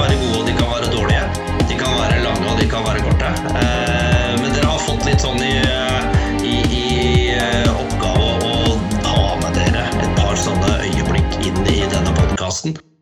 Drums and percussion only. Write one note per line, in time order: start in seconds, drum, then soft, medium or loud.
0.09 kick loud
0.09 closed hi-hat medium
0.09 crash medium
0.21 closed hi-hat soft
0.34 closed hi-hat loud
0.47 closed hi-hat medium
0.59 kick loud
0.59 snare loud
0.59 closed hi-hat medium
0.72 closed hi-hat soft
0.84 closed hi-hat medium
0.97 closed hi-hat medium
1.10 kick loud
1.10 closed hi-hat medium
1.22 closed hi-hat soft
1.35 closed hi-hat medium
1.47 closed hi-hat medium
1.60 kick loud
1.60 snare loud
1.60 closed hi-hat medium
1.73 closed hi-hat soft
1.85 closed hi-hat medium
1.98 closed hi-hat medium
2.10 kick loud
2.10 closed hi-hat medium
2.23 closed hi-hat soft
2.36 closed hi-hat medium
2.48 closed hi-hat medium
2.61 kick loud
2.61 snare loud
2.61 closed hi-hat medium
2.73 closed hi-hat soft
2.86 closed hi-hat medium
2.99 closed hi-hat medium
3.11 kick loud
3.11 closed hi-hat medium
3.24 closed hi-hat soft
3.37 closed hi-hat loud
3.49 closed hi-hat medium
3.62 kick loud
3.62 snare loud
3.62 closed hi-hat medium
3.74 closed hi-hat soft
3.87 closed hi-hat medium
4.00 closed hi-hat medium
4.12 kick loud
4.12 closed hi-hat medium
4.25 closed hi-hat soft
4.37 closed hi-hat medium
4.50 closed hi-hat soft
4.63 kick loud
4.63 snare loud
4.63 closed hi-hat medium
4.75 closed hi-hat soft
4.88 closed hi-hat medium
5.00 closed hi-hat medium
5.13 kick loud
5.13 closed hi-hat soft
5.26 closed hi-hat soft
5.38 closed hi-hat medium
5.51 closed hi-hat soft
5.63 kick loud
5.63 snare loud
5.63 closed hi-hat medium
5.76 closed hi-hat soft
5.89 closed hi-hat medium
6.01 closed hi-hat soft
6.14 kick loud
6.14 closed hi-hat soft
6.26 closed hi-hat soft
6.39 closed hi-hat medium
6.52 closed hi-hat soft
6.64 kick loud
6.64 snare loud
6.64 closed hi-hat soft
6.77 closed hi-hat soft
6.89 closed hi-hat medium
7.02 closed hi-hat soft
7.15 kick loud
7.15 closed hi-hat soft
7.27 closed hi-hat soft
7.40 closed hi-hat medium
7.52 closed hi-hat soft
7.65 kick loud
7.65 snare loud
7.65 closed hi-hat soft
7.78 closed hi-hat soft
7.90 closed hi-hat medium
8.03 closed hi-hat soft
8.15 kick loud
8.15 closed hi-hat soft
8.28 closed hi-hat soft
8.41 closed hi-hat medium
8.53 closed hi-hat soft
8.66 kick loud
8.66 snare loud
8.66 closed hi-hat medium
8.79 closed hi-hat soft
8.91 closed hi-hat medium
9.04 closed hi-hat medium
9.16 kick loud
9.16 closed hi-hat medium
9.29 closed hi-hat soft
9.42 closed hi-hat medium
9.54 closed hi-hat soft
9.67 kick loud
9.67 snare loud
9.67 closed hi-hat soft
9.79 closed hi-hat soft
9.92 closed hi-hat medium
10.05 closed hi-hat soft
10.17 kick loud
10.17 closed hi-hat medium
10.30 closed hi-hat soft
10.42 closed hi-hat medium
10.55 closed hi-hat medium
10.68 kick loud
10.68 snare loud
10.68 closed hi-hat medium
10.80 closed hi-hat soft
10.93 closed hi-hat medium
11.05 closed hi-hat medium
11.18 kick loud
11.18 closed hi-hat medium
11.31 closed hi-hat soft
11.43 closed hi-hat medium
11.56 closed hi-hat medium
11.68 kick loud
11.68 snare loud
11.68 closed hi-hat medium
11.81 closed hi-hat soft
11.94 closed hi-hat medium
12.06 closed hi-hat soft
12.19 kick loud
12.19 closed hi-hat medium
12.31 closed hi-hat soft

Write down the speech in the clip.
være gode og de kan være dårlige. De kan være lange og de kan være korte. Eh, men dere har fått litt sånn i, eh, i, i oppgave å ta med dere et par sånne øyeblikk inn i denne podkasten.